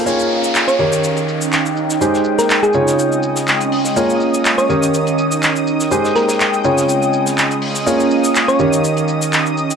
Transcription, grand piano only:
X:1
M:4/4
L:1/8
Q:"Swing 16ths" 1/4=123
K:Ebmix
V:1 name="Grand piano"
[B,FABd]3 [E,EGBd]4- [E,EGBd] | [A,EGAc]3 [D,DFAd]4- [D,DFAd] | [B,FABd]3 [E,EGBd]4- [E,EGBd] | [A,EGAc]3 [D,DFAd]4- [D,DFAd] |
[B,FABd]3 [E,EGBd]4- [E,EGBd] |]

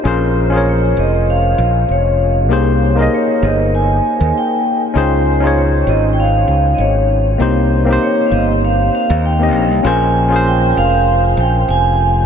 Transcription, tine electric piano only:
X:1
M:4/4
L:1/16
Q:"Swing 16ths" 1/4=98
K:Bbdor
V:1 name="Tine electric piano"
[DFABc]3 [DFABd]12- [DFABd] | [B,EGAc]3 [B,EABe]12- [B,EABe] | [DEFAc]3 [DEFAd]12- [DEFAd] | [B,CEGc]3 [B,CEGc]8- [B,CEGc]2 [B,CEGe]3 |
[DFABc]3 [DFABc]12- [DFABc] |]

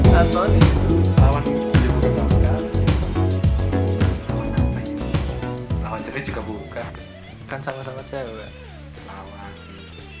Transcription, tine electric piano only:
X:1
M:4/4
L:1/16
Q:1/4=106
K:F#m
V:1 name="Tine electric piano"
[A,EGB]4 z6 [A,EGB]2 z2 [A,EGB] z | [A,EGB]4 z6 [A,EGB]2 z2 [A,DEc]2- | [A,DEc]4 z6 [A,DEc]2 z2 [B,EFc]2- | [B,EFc]4 z6 [B,EFc]2 z2 [B,EFc] z |]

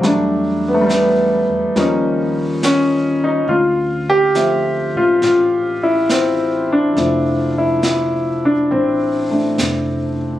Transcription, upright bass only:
X:1
M:4/4
L:1/8
Q:"Swing" 1/4=69
K:Dm
V:1 name="Upright bass" clef=bass
E,,3 E,, _E,,4 | D,,3 A,, A,,,4 | F,,,4 A,,,2 F,,,2 |]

